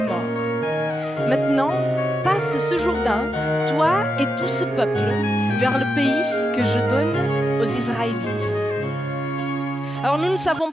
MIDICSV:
0, 0, Header, 1, 5, 480
1, 0, Start_track
1, 0, Tempo, 541028
1, 558, Time_signature, 3, 2, 24, 8
1, 5356, Tempo, 553506
1, 7276, Tempo, 575816
1, 9227, End_track
2, 0, Start_track
2, 0, Title_t, "Oboe"
2, 0, Program_c, 0, 68
2, 72, Note_on_c, 0, 73, 69
2, 312, Note_off_c, 0, 73, 0
2, 317, Note_on_c, 0, 73, 84
2, 553, Note_off_c, 0, 73, 0
2, 557, Note_on_c, 0, 80, 81
2, 801, Note_on_c, 0, 78, 67
2, 815, Note_off_c, 0, 80, 0
2, 924, Note_on_c, 0, 75, 77
2, 937, Note_off_c, 0, 78, 0
2, 1026, Note_off_c, 0, 75, 0
2, 1031, Note_on_c, 0, 77, 84
2, 1152, Note_off_c, 0, 77, 0
2, 1159, Note_on_c, 0, 75, 63
2, 1258, Note_off_c, 0, 75, 0
2, 1263, Note_on_c, 0, 77, 79
2, 1374, Note_off_c, 0, 77, 0
2, 1497, Note_on_c, 0, 75, 82
2, 1609, Note_off_c, 0, 75, 0
2, 1753, Note_on_c, 0, 73, 97
2, 1985, Note_off_c, 0, 73, 0
2, 1990, Note_on_c, 0, 74, 88
2, 2120, Note_on_c, 0, 77, 90
2, 2133, Note_off_c, 0, 74, 0
2, 2240, Note_on_c, 0, 75, 79
2, 2253, Note_off_c, 0, 77, 0
2, 2477, Note_on_c, 0, 77, 86
2, 2490, Note_off_c, 0, 75, 0
2, 2597, Note_off_c, 0, 77, 0
2, 2612, Note_on_c, 0, 78, 79
2, 2717, Note_on_c, 0, 77, 86
2, 2730, Note_off_c, 0, 78, 0
2, 2953, Note_off_c, 0, 77, 0
2, 2958, Note_on_c, 0, 78, 96
2, 3188, Note_off_c, 0, 78, 0
2, 3193, Note_on_c, 0, 78, 96
2, 3300, Note_off_c, 0, 78, 0
2, 3431, Note_on_c, 0, 77, 107
2, 4135, Note_off_c, 0, 77, 0
2, 4392, Note_on_c, 0, 78, 82
2, 4529, Note_on_c, 0, 82, 84
2, 4542, Note_off_c, 0, 78, 0
2, 4638, Note_off_c, 0, 82, 0
2, 4643, Note_on_c, 0, 80, 109
2, 4879, Note_on_c, 0, 79, 94
2, 4892, Note_off_c, 0, 80, 0
2, 5602, Note_on_c, 0, 77, 96
2, 5615, Note_off_c, 0, 79, 0
2, 5845, Note_on_c, 0, 78, 88
2, 5858, Note_off_c, 0, 77, 0
2, 6079, Note_off_c, 0, 78, 0
2, 6083, Note_on_c, 0, 77, 92
2, 6195, Note_off_c, 0, 77, 0
2, 6207, Note_on_c, 0, 75, 84
2, 6312, Note_off_c, 0, 75, 0
2, 6317, Note_on_c, 0, 77, 101
2, 6369, Note_off_c, 0, 77, 0
2, 6442, Note_on_c, 0, 73, 83
2, 6549, Note_off_c, 0, 73, 0
2, 6555, Note_on_c, 0, 75, 69
2, 7026, Note_off_c, 0, 75, 0
2, 7043, Note_on_c, 0, 73, 77
2, 7276, Note_off_c, 0, 73, 0
2, 7288, Note_on_c, 0, 72, 78
2, 7338, Note_off_c, 0, 72, 0
2, 7410, Note_on_c, 0, 73, 68
2, 7459, Note_off_c, 0, 73, 0
2, 7523, Note_on_c, 0, 75, 83
2, 7654, Note_on_c, 0, 72, 71
2, 7667, Note_off_c, 0, 75, 0
2, 7763, Note_on_c, 0, 73, 74
2, 7776, Note_off_c, 0, 72, 0
2, 8712, Note_off_c, 0, 73, 0
2, 9227, End_track
3, 0, Start_track
3, 0, Title_t, "Flute"
3, 0, Program_c, 1, 73
3, 67, Note_on_c, 1, 70, 72
3, 1024, Note_off_c, 1, 70, 0
3, 1030, Note_on_c, 1, 68, 55
3, 1505, Note_off_c, 1, 68, 0
3, 1508, Note_on_c, 1, 66, 72
3, 1982, Note_off_c, 1, 66, 0
3, 1986, Note_on_c, 1, 70, 85
3, 2934, Note_off_c, 1, 70, 0
3, 2960, Note_on_c, 1, 70, 77
3, 3437, Note_on_c, 1, 73, 82
3, 3450, Note_off_c, 1, 70, 0
3, 3674, Note_off_c, 1, 73, 0
3, 3681, Note_on_c, 1, 72, 75
3, 3922, Note_on_c, 1, 70, 70
3, 3935, Note_off_c, 1, 72, 0
3, 4164, Note_on_c, 1, 68, 84
3, 4177, Note_off_c, 1, 70, 0
3, 4634, Note_off_c, 1, 68, 0
3, 4877, Note_on_c, 1, 67, 75
3, 5109, Note_on_c, 1, 65, 66
3, 5122, Note_off_c, 1, 67, 0
3, 5350, Note_off_c, 1, 65, 0
3, 5356, Note_on_c, 1, 67, 68
3, 5410, Note_off_c, 1, 67, 0
3, 5590, Note_on_c, 1, 68, 76
3, 5829, Note_on_c, 1, 70, 76
3, 5842, Note_off_c, 1, 68, 0
3, 6299, Note_off_c, 1, 70, 0
3, 6304, Note_on_c, 1, 68, 73
3, 6787, Note_on_c, 1, 66, 61
3, 6800, Note_off_c, 1, 68, 0
3, 7039, Note_on_c, 1, 65, 58
3, 7052, Note_off_c, 1, 66, 0
3, 7269, Note_on_c, 1, 68, 66
3, 7282, Note_off_c, 1, 65, 0
3, 7748, Note_off_c, 1, 68, 0
3, 7758, Note_on_c, 1, 65, 64
3, 8432, Note_off_c, 1, 65, 0
3, 8697, Note_on_c, 1, 80, 78
3, 9193, Note_on_c, 1, 89, 105
3, 9206, Note_off_c, 1, 80, 0
3, 9227, Note_off_c, 1, 89, 0
3, 9227, End_track
4, 0, Start_track
4, 0, Title_t, "Harpsichord"
4, 0, Program_c, 2, 6
4, 67, Note_on_c, 2, 61, 36
4, 72, Note_on_c, 2, 46, 46
4, 75, Note_on_c, 2, 65, 36
4, 83, Note_on_c, 2, 70, 39
4, 518, Note_off_c, 2, 61, 0
4, 520, Note_off_c, 2, 46, 0
4, 522, Note_off_c, 2, 65, 0
4, 526, Note_off_c, 2, 70, 0
4, 551, Note_on_c, 2, 51, 53
4, 998, Note_off_c, 2, 51, 0
4, 1035, Note_on_c, 2, 49, 45
4, 1037, Note_on_c, 2, 63, 41
4, 1037, Note_on_c, 2, 66, 41
4, 1043, Note_on_c, 2, 70, 43
4, 1383, Note_off_c, 2, 63, 0
4, 1383, Note_off_c, 2, 66, 0
4, 1387, Note_off_c, 2, 70, 0
4, 1481, Note_off_c, 2, 49, 0
4, 1517, Note_on_c, 2, 48, 50
4, 1517, Note_on_c, 2, 63, 42
4, 1521, Note_on_c, 2, 66, 42
4, 1523, Note_on_c, 2, 70, 42
4, 1862, Note_off_c, 2, 63, 0
4, 1864, Note_off_c, 2, 66, 0
4, 1865, Note_off_c, 2, 70, 0
4, 1960, Note_off_c, 2, 48, 0
4, 1986, Note_on_c, 2, 50, 51
4, 2437, Note_off_c, 2, 50, 0
4, 2466, Note_on_c, 2, 38, 55
4, 2467, Note_on_c, 2, 65, 46
4, 2468, Note_on_c, 2, 68, 44
4, 2471, Note_on_c, 2, 70, 50
4, 2817, Note_off_c, 2, 65, 0
4, 2818, Note_off_c, 2, 68, 0
4, 2820, Note_off_c, 2, 70, 0
4, 2917, Note_off_c, 2, 38, 0
4, 2950, Note_on_c, 2, 51, 52
4, 2951, Note_on_c, 2, 63, 44
4, 2958, Note_on_c, 2, 66, 39
4, 2961, Note_on_c, 2, 70, 37
4, 3393, Note_off_c, 2, 51, 0
4, 3393, Note_off_c, 2, 63, 0
4, 3397, Note_off_c, 2, 66, 0
4, 3398, Note_off_c, 2, 70, 0
4, 3434, Note_on_c, 2, 46, 57
4, 3878, Note_off_c, 2, 46, 0
4, 3907, Note_on_c, 2, 48, 58
4, 3910, Note_on_c, 2, 61, 42
4, 3915, Note_on_c, 2, 66, 46
4, 3917, Note_on_c, 2, 73, 50
4, 4258, Note_off_c, 2, 61, 0
4, 4260, Note_off_c, 2, 66, 0
4, 4262, Note_off_c, 2, 73, 0
4, 4356, Note_off_c, 2, 48, 0
4, 4386, Note_on_c, 2, 61, 42
4, 4391, Note_on_c, 2, 44, 52
4, 4392, Note_on_c, 2, 66, 44
4, 4399, Note_on_c, 2, 73, 47
4, 4734, Note_off_c, 2, 61, 0
4, 4737, Note_off_c, 2, 66, 0
4, 4741, Note_off_c, 2, 73, 0
4, 4835, Note_off_c, 2, 44, 0
4, 4869, Note_on_c, 2, 46, 59
4, 5318, Note_off_c, 2, 46, 0
4, 5357, Note_on_c, 2, 61, 49
4, 5359, Note_on_c, 2, 63, 48
4, 5361, Note_on_c, 2, 58, 52
4, 5365, Note_on_c, 2, 75, 47
4, 5701, Note_off_c, 2, 61, 0
4, 5702, Note_off_c, 2, 63, 0
4, 5706, Note_off_c, 2, 75, 0
4, 5802, Note_off_c, 2, 58, 0
4, 5830, Note_on_c, 2, 44, 50
4, 5833, Note_on_c, 2, 60, 42
4, 5840, Note_on_c, 2, 63, 39
4, 5842, Note_on_c, 2, 75, 44
4, 6275, Note_off_c, 2, 44, 0
4, 6276, Note_off_c, 2, 60, 0
4, 6280, Note_off_c, 2, 63, 0
4, 6281, Note_off_c, 2, 75, 0
4, 6305, Note_on_c, 2, 61, 42
4, 6307, Note_on_c, 2, 49, 56
4, 6311, Note_on_c, 2, 65, 40
4, 6320, Note_on_c, 2, 73, 44
4, 6753, Note_off_c, 2, 61, 0
4, 6754, Note_off_c, 2, 49, 0
4, 6756, Note_off_c, 2, 65, 0
4, 6761, Note_off_c, 2, 73, 0
4, 6778, Note_on_c, 2, 61, 40
4, 6780, Note_on_c, 2, 46, 47
4, 6783, Note_on_c, 2, 65, 38
4, 6788, Note_on_c, 2, 73, 38
4, 7235, Note_off_c, 2, 61, 0
4, 7236, Note_off_c, 2, 46, 0
4, 7237, Note_off_c, 2, 65, 0
4, 7240, Note_off_c, 2, 73, 0
4, 7260, Note_on_c, 2, 44, 46
4, 7260, Note_on_c, 2, 63, 36
4, 7269, Note_on_c, 2, 66, 35
4, 7271, Note_on_c, 2, 68, 36
4, 7710, Note_off_c, 2, 44, 0
4, 7710, Note_off_c, 2, 63, 0
4, 7714, Note_off_c, 2, 66, 0
4, 7715, Note_off_c, 2, 68, 0
4, 7741, Note_on_c, 2, 49, 44
4, 8218, Note_on_c, 2, 61, 36
4, 8219, Note_on_c, 2, 65, 36
4, 8224, Note_on_c, 2, 68, 42
4, 8565, Note_off_c, 2, 61, 0
4, 8565, Note_off_c, 2, 65, 0
4, 8569, Note_off_c, 2, 68, 0
4, 8692, Note_on_c, 2, 61, 31
4, 8693, Note_on_c, 2, 65, 33
4, 8695, Note_on_c, 2, 68, 36
4, 8981, Note_off_c, 2, 49, 0
4, 9050, Note_off_c, 2, 61, 0
4, 9051, Note_off_c, 2, 65, 0
4, 9052, Note_off_c, 2, 68, 0
4, 9161, Note_on_c, 2, 61, 48
4, 9176, Note_on_c, 2, 65, 47
4, 9185, Note_on_c, 2, 68, 48
4, 9198, Note_on_c, 2, 49, 55
4, 9227, Note_off_c, 2, 49, 0
4, 9227, Note_off_c, 2, 61, 0
4, 9227, Note_off_c, 2, 65, 0
4, 9227, Note_off_c, 2, 68, 0
4, 9227, End_track
5, 0, Start_track
5, 0, Title_t, "Cello"
5, 0, Program_c, 3, 42
5, 75, Note_on_c, 3, 46, 56
5, 556, Note_on_c, 3, 51, 66
5, 569, Note_off_c, 3, 46, 0
5, 1034, Note_on_c, 3, 49, 65
5, 1047, Note_off_c, 3, 51, 0
5, 1503, Note_off_c, 3, 49, 0
5, 1508, Note_on_c, 3, 48, 60
5, 1981, Note_off_c, 3, 48, 0
5, 1992, Note_on_c, 3, 50, 66
5, 2466, Note_off_c, 3, 50, 0
5, 2475, Note_on_c, 3, 38, 62
5, 2947, Note_off_c, 3, 38, 0
5, 2961, Note_on_c, 3, 51, 65
5, 3424, Note_off_c, 3, 51, 0
5, 3440, Note_on_c, 3, 46, 68
5, 3884, Note_off_c, 3, 46, 0
5, 3913, Note_on_c, 3, 48, 63
5, 4397, Note_on_c, 3, 44, 66
5, 4410, Note_off_c, 3, 48, 0
5, 4867, Note_on_c, 3, 46, 72
5, 4880, Note_off_c, 3, 44, 0
5, 5352, Note_on_c, 3, 58, 68
5, 5365, Note_off_c, 3, 46, 0
5, 5829, Note_off_c, 3, 58, 0
5, 5834, Note_on_c, 3, 44, 69
5, 6302, Note_off_c, 3, 44, 0
5, 6313, Note_on_c, 3, 49, 65
5, 6795, Note_on_c, 3, 46, 59
5, 6808, Note_off_c, 3, 49, 0
5, 7280, Note_on_c, 3, 44, 58
5, 7292, Note_off_c, 3, 46, 0
5, 7744, Note_off_c, 3, 44, 0
5, 7749, Note_on_c, 3, 49, 62
5, 8993, Note_off_c, 3, 49, 0
5, 9195, Note_on_c, 3, 49, 69
5, 9227, Note_off_c, 3, 49, 0
5, 9227, End_track
0, 0, End_of_file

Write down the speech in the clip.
mort. Maintenant, passe ce Jourdain, toi et tout ce peuple, vers le pays que je donne aux Israélites. Alors nous ne savons